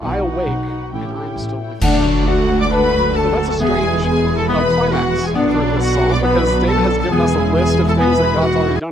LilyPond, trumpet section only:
\new Staff \with { instrumentName = "Trumpet section" } { \time 4/4 \key a \lydian \tempo 4 = 136 fis'2 g'4. r8 | \key d \lydian d'4 fis'8. d''16 b'4 a'8. a'16 | gis'4 gis'8. a'16 b'4 fis'8. gis'16 | d'4 fis'8. d''16 b'4 a'8. a'16 |
gis'4 gis'8. a'16 b'4 fis'8. gis'16 | }